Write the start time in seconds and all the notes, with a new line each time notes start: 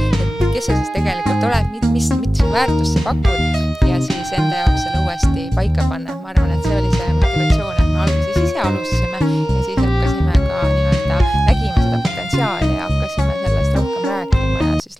Already playing: G#1 D#4 C5
0.13 A#4, snare, closed hi-hat
0.40 G#1 F4, closed hi-hat
0.68 C2 D#4 G#4, closed hi-hat
0.97 D#2 G#4, closed hi-hat
1.25 G#2 C4, closed hi-hat
1.54 F1, closed hi-hat
1.82 D#2 A#3, closed hi-hat
2.11 C4, closed hi-hat
2.25 G#1
2.39 D#2 C#4 A#4, kick, closed hi-hat
2.68 D#2 D#4, closed hi-hat
2.96 snare, closed hi-hat
3.10 D#2
3.25 G4 F5, kick, closed hi-hat
3.39 D#2
3.53 D#5, closed hi-hat
3.82 C3 D#4, kick, snare, closed hi-hat
4.10 G5, snare, closed hi-hat
4.37 D#3 F4, closed hi-hat
4.67 C2 D#4, kick, closed hi-hat
4.94 D#2, closed hi-hat
5.23 D#2 C#4, kick, closed hi-hat
5.51 A#1, closed hi-hat
5.66 D#2
5.80 C4, closed hi-hat
6.08 C#4, closed hi-hat
6.36 D#2 C#4 A#4, kick, closed hi-hat
6.65 A#1 D#4, snare, closed hi-hat
6.93 snare, closed hi-hat
7.08 D#2
7.21 G4 F5, kick, closed hi-hat
7.36 D#3
7.50 D#5, kick, closed hi-hat
7.78 D#2 D#4, kick, closed hi-hat
8.07 C#5, snare, closed hi-hat
8.35 D#2 F4, snare, closed hi-hat
8.64 G2 D#4 C5, closed hi-hat
8.92 A#1, snare, closed hi-hat
9.20 D#3 C#4 A#4, closed hi-hat
9.49 C2, closed hi-hat
9.77 A#1 C4 G4, closed hi-hat
10.05 C#4, closed hi-hat
10.20 D#2
10.34 C#2 C#4 C#5, kick, closed hi-hat
10.62 C#2 D#4, closed hi-hat
10.92 snare, closed hi-hat
11.05 C#2
11.20 F4 G#5, kick, closed hi-hat
11.34 C#2
11.48 G5, kick, closed hi-hat
11.76 A#2 C#4, kick, closed hi-hat
12.05 F5, snare, closed hi-hat
12.33 C#3 F4, closed hi-hat
12.61 C2 D#4 D#5, snare, closed hi-hat
12.89 C#2, closed hi-hat
13.18 C#2 C#4 C#5, closed hi-hat
13.46 G#1, closed hi-hat
13.60 C#2
13.75 C4 A#4, closed hi-hat
14.04 C#4, closed hi-hat
14.32 G#1 C4 C5, kick, closed hi-hat
14.60 D#2 D#4 D#5, closed hi-hat